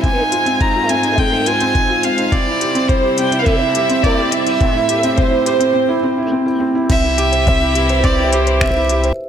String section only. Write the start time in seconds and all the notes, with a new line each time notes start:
0.04 G#2 G#3 F4 C5
2.33 C3 G3 E4
4.61 A2 A3
6.91 C3 C4 E4 G4